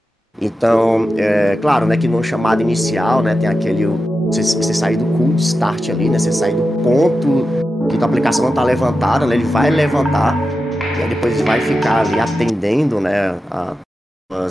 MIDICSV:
0, 0, Header, 1, 4, 480
1, 0, Start_track
1, 0, Key_signature, 3, "minor"
1, 0, Tempo, 444444
1, 387, Time_signature, 4, 2, 24, 8
1, 13499, End_track
2, 0, Start_track
2, 0, Title_t, "Felt piano"
2, 0, Program_c, 0, 0
2, 751, Note_on_c, 0, 57, 66
2, 770, Note_on_c, 0, 64, 63
2, 791, Note_on_c, 0, 68, 74
2, 1049, Note_off_c, 0, 57, 0
2, 1065, Note_on_c, 0, 57, 69
2, 1083, Note_off_c, 0, 64, 0
2, 1093, Note_off_c, 0, 68, 0
2, 1107, Note_on_c, 0, 64, 67
2, 1150, Note_on_c, 0, 68, 77
2, 2637, Note_off_c, 0, 57, 0
2, 2658, Note_off_c, 0, 64, 0
2, 2671, Note_on_c, 0, 57, 67
2, 2679, Note_off_c, 0, 68, 0
2, 2693, Note_on_c, 0, 64, 63
2, 2714, Note_on_c, 0, 68, 75
2, 2973, Note_off_c, 0, 57, 0
2, 2989, Note_on_c, 0, 57, 75
2, 3004, Note_off_c, 0, 64, 0
2, 3015, Note_off_c, 0, 68, 0
2, 3030, Note_on_c, 0, 64, 67
2, 3072, Note_on_c, 0, 68, 82
2, 4559, Note_off_c, 0, 57, 0
2, 4579, Note_off_c, 0, 64, 0
2, 4588, Note_on_c, 0, 57, 69
2, 4600, Note_off_c, 0, 68, 0
2, 4610, Note_on_c, 0, 64, 63
2, 4632, Note_on_c, 0, 68, 73
2, 4885, Note_off_c, 0, 57, 0
2, 4901, Note_on_c, 0, 57, 75
2, 4923, Note_off_c, 0, 64, 0
2, 4934, Note_off_c, 0, 68, 0
2, 4944, Note_on_c, 0, 64, 67
2, 4987, Note_on_c, 0, 68, 81
2, 6475, Note_off_c, 0, 57, 0
2, 6496, Note_off_c, 0, 64, 0
2, 6510, Note_on_c, 0, 57, 69
2, 6518, Note_off_c, 0, 68, 0
2, 6534, Note_on_c, 0, 64, 63
2, 6554, Note_on_c, 0, 68, 74
2, 6805, Note_off_c, 0, 57, 0
2, 6821, Note_on_c, 0, 57, 71
2, 6845, Note_off_c, 0, 64, 0
2, 6855, Note_off_c, 0, 68, 0
2, 6863, Note_on_c, 0, 64, 66
2, 6908, Note_on_c, 0, 68, 80
2, 8033, Note_off_c, 0, 57, 0
2, 8053, Note_off_c, 0, 64, 0
2, 8076, Note_off_c, 0, 68, 0
2, 8429, Note_on_c, 0, 61, 70
2, 8455, Note_on_c, 0, 62, 64
2, 8475, Note_on_c, 0, 69, 79
2, 8729, Note_off_c, 0, 61, 0
2, 8745, Note_on_c, 0, 61, 73
2, 8765, Note_off_c, 0, 62, 0
2, 8775, Note_off_c, 0, 69, 0
2, 8787, Note_on_c, 0, 62, 67
2, 8833, Note_on_c, 0, 69, 80
2, 10317, Note_off_c, 0, 61, 0
2, 10338, Note_off_c, 0, 62, 0
2, 10350, Note_on_c, 0, 61, 71
2, 10361, Note_off_c, 0, 69, 0
2, 10374, Note_on_c, 0, 62, 62
2, 10394, Note_on_c, 0, 69, 75
2, 10648, Note_off_c, 0, 61, 0
2, 10665, Note_on_c, 0, 61, 73
2, 10685, Note_off_c, 0, 62, 0
2, 10695, Note_off_c, 0, 69, 0
2, 10708, Note_on_c, 0, 62, 69
2, 10751, Note_on_c, 0, 69, 83
2, 11874, Note_off_c, 0, 61, 0
2, 11896, Note_off_c, 0, 62, 0
2, 11918, Note_off_c, 0, 69, 0
2, 12268, Note_on_c, 0, 57, 72
2, 12291, Note_on_c, 0, 62, 67
2, 12314, Note_on_c, 0, 66, 77
2, 12565, Note_off_c, 0, 57, 0
2, 12582, Note_on_c, 0, 57, 75
2, 12603, Note_off_c, 0, 62, 0
2, 12615, Note_off_c, 0, 66, 0
2, 12622, Note_on_c, 0, 62, 71
2, 12666, Note_on_c, 0, 66, 83
2, 13499, Note_off_c, 0, 57, 0
2, 13499, Note_off_c, 0, 62, 0
2, 13499, Note_off_c, 0, 66, 0
2, 13499, End_track
3, 0, Start_track
3, 0, Title_t, "Ambient pad"
3, 0, Program_c, 1, 92
3, 388, Note_on_c, 1, 52, 87
3, 494, Note_on_c, 1, 57, 81
3, 1054, Note_on_c, 1, 66, 73
3, 1311, Note_on_c, 1, 73, 83
3, 5546, Note_on_c, 1, 71, 87
3, 5676, Note_off_c, 1, 73, 0
3, 8064, Note_off_c, 1, 57, 0
3, 8067, Note_off_c, 1, 52, 0
3, 8072, Note_on_c, 1, 42, 83
3, 8158, Note_on_c, 1, 50, 69
3, 8440, Note_on_c, 1, 59, 78
3, 8725, Note_off_c, 1, 66, 0
3, 8768, Note_off_c, 1, 71, 0
3, 9207, Note_on_c, 1, 69, 85
3, 9443, Note_on_c, 1, 73, 73
3, 11902, Note_off_c, 1, 50, 0
3, 11903, Note_on_c, 1, 52, 73
3, 11907, Note_off_c, 1, 73, 0
3, 11909, Note_off_c, 1, 42, 0
3, 12074, Note_on_c, 1, 57, 70
3, 12145, Note_on_c, 1, 66, 79
3, 12737, Note_off_c, 1, 59, 0
3, 13456, Note_off_c, 1, 69, 0
3, 13499, Note_off_c, 1, 52, 0
3, 13499, Note_off_c, 1, 57, 0
3, 13499, Note_off_c, 1, 66, 0
3, 13499, End_track
4, 0, Start_track
4, 0, Title_t, "Drums"
4, 774, Note_on_c, 9, 82, 51
4, 882, Note_off_c, 9, 82, 0
4, 1248, Note_on_c, 9, 82, 49
4, 1356, Note_off_c, 9, 82, 0
4, 1487, Note_on_c, 9, 82, 29
4, 1595, Note_off_c, 9, 82, 0
4, 1727, Note_on_c, 9, 82, 51
4, 1835, Note_off_c, 9, 82, 0
4, 1973, Note_on_c, 9, 82, 40
4, 2081, Note_off_c, 9, 82, 0
4, 2215, Note_on_c, 9, 82, 52
4, 2323, Note_off_c, 9, 82, 0
4, 2694, Note_on_c, 9, 82, 50
4, 2802, Note_off_c, 9, 82, 0
4, 2934, Note_on_c, 9, 82, 30
4, 3042, Note_off_c, 9, 82, 0
4, 3172, Note_on_c, 9, 82, 49
4, 3280, Note_off_c, 9, 82, 0
4, 3412, Note_on_c, 9, 82, 29
4, 3520, Note_off_c, 9, 82, 0
4, 3650, Note_on_c, 9, 82, 50
4, 3758, Note_off_c, 9, 82, 0
4, 3889, Note_on_c, 9, 82, 42
4, 3997, Note_off_c, 9, 82, 0
4, 4135, Note_on_c, 9, 82, 51
4, 4243, Note_off_c, 9, 82, 0
4, 4615, Note_on_c, 9, 82, 51
4, 4723, Note_off_c, 9, 82, 0
4, 5089, Note_on_c, 9, 82, 49
4, 5197, Note_off_c, 9, 82, 0
4, 5329, Note_on_c, 9, 82, 28
4, 5437, Note_off_c, 9, 82, 0
4, 5570, Note_on_c, 9, 82, 51
4, 5678, Note_off_c, 9, 82, 0
4, 5805, Note_on_c, 9, 82, 40
4, 5913, Note_off_c, 9, 82, 0
4, 6046, Note_on_c, 9, 82, 52
4, 6154, Note_off_c, 9, 82, 0
4, 6527, Note_on_c, 9, 82, 47
4, 6635, Note_off_c, 9, 82, 0
4, 6772, Note_on_c, 9, 82, 28
4, 6880, Note_off_c, 9, 82, 0
4, 7006, Note_on_c, 9, 82, 50
4, 7114, Note_off_c, 9, 82, 0
4, 7248, Note_on_c, 9, 82, 28
4, 7356, Note_off_c, 9, 82, 0
4, 7486, Note_on_c, 9, 82, 49
4, 7594, Note_off_c, 9, 82, 0
4, 7728, Note_on_c, 9, 82, 40
4, 7836, Note_off_c, 9, 82, 0
4, 7968, Note_on_c, 9, 82, 50
4, 8076, Note_off_c, 9, 82, 0
4, 8446, Note_on_c, 9, 82, 49
4, 8535, Note_on_c, 9, 26, 94
4, 8554, Note_off_c, 9, 82, 0
4, 8643, Note_off_c, 9, 26, 0
4, 8923, Note_on_c, 9, 77, 51
4, 8923, Note_on_c, 9, 82, 49
4, 9019, Note_off_c, 9, 77, 0
4, 9019, Note_on_c, 9, 77, 51
4, 9031, Note_off_c, 9, 82, 0
4, 9127, Note_off_c, 9, 77, 0
4, 9169, Note_on_c, 9, 82, 28
4, 9259, Note_on_c, 9, 77, 47
4, 9277, Note_off_c, 9, 82, 0
4, 9367, Note_off_c, 9, 77, 0
4, 9408, Note_on_c, 9, 82, 50
4, 9516, Note_off_c, 9, 82, 0
4, 9649, Note_on_c, 9, 82, 38
4, 9742, Note_on_c, 9, 26, 95
4, 9757, Note_off_c, 9, 82, 0
4, 9850, Note_off_c, 9, 26, 0
4, 9889, Note_on_c, 9, 82, 49
4, 9997, Note_off_c, 9, 82, 0
4, 10372, Note_on_c, 9, 82, 48
4, 10463, Note_on_c, 9, 26, 89
4, 10480, Note_off_c, 9, 82, 0
4, 10571, Note_off_c, 9, 26, 0
4, 10618, Note_on_c, 9, 82, 27
4, 10726, Note_off_c, 9, 82, 0
4, 10859, Note_on_c, 9, 77, 54
4, 10859, Note_on_c, 9, 82, 46
4, 10967, Note_off_c, 9, 77, 0
4, 10967, Note_off_c, 9, 82, 0
4, 11097, Note_on_c, 9, 77, 58
4, 11097, Note_on_c, 9, 82, 28
4, 11205, Note_off_c, 9, 77, 0
4, 11205, Note_off_c, 9, 82, 0
4, 11338, Note_on_c, 9, 82, 48
4, 11446, Note_off_c, 9, 82, 0
4, 11574, Note_on_c, 9, 82, 37
4, 11674, Note_on_c, 9, 26, 92
4, 11682, Note_off_c, 9, 82, 0
4, 11782, Note_off_c, 9, 26, 0
4, 11819, Note_on_c, 9, 82, 48
4, 11927, Note_off_c, 9, 82, 0
4, 12292, Note_on_c, 9, 82, 52
4, 12382, Note_on_c, 9, 26, 92
4, 12400, Note_off_c, 9, 82, 0
4, 12490, Note_off_c, 9, 26, 0
4, 12770, Note_on_c, 9, 77, 56
4, 12770, Note_on_c, 9, 82, 48
4, 12863, Note_off_c, 9, 77, 0
4, 12863, Note_on_c, 9, 77, 58
4, 12878, Note_off_c, 9, 82, 0
4, 12971, Note_off_c, 9, 77, 0
4, 13009, Note_on_c, 9, 82, 28
4, 13104, Note_on_c, 9, 77, 50
4, 13117, Note_off_c, 9, 82, 0
4, 13212, Note_off_c, 9, 77, 0
4, 13247, Note_on_c, 9, 82, 50
4, 13355, Note_off_c, 9, 82, 0
4, 13499, End_track
0, 0, End_of_file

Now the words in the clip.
Então, é claro, né, que no chamada inicial, né, tem aquele você, você sair do cold start ali, né, você sair do ponto que tua aplicação não tá levantada, né, ele vai levantar e aí depois vai ficar ali atendendo né, a,